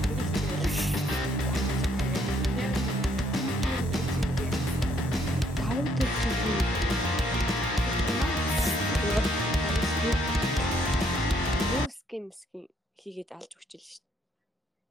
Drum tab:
CC |----------------|----------------|----------------|----------------|
HH |o-o-o-o---------|o-o-o-o-o-o-o-o-|o-o-o-o-o-o-o-o-|o-o-o-o-o-o-o-o-|
SD |----o---o---o-o-|----o-------o---|----o-------o---|----o-------o---|
BD |o-------o-------|--------o-o-----|o-------o-o-----|o-------o-o-----|

CC |----------------|x-x-x-x-x-x-x-x-|x-x-x-x-x-x-x-x-|x-x-x-x-x-x-x-x-|
HH |o-o-o-o-o-o-----|----------------|----------------|----------------|
SD |----o-----------|----o-------o---|----o-------o---|----o-------o---|
BD |o-------o-o-----|o--o----o--o----|o--o----o--o--o-|---o----o--o----|

CC |x-x-x-x-x-x-x-x-|x-x-x-x-x-x-x-x-|
HH |----------------|----------------|
SD |----o-------o---|----o-------o---|
BD |o--o----o--o--o-|---o----o--o----|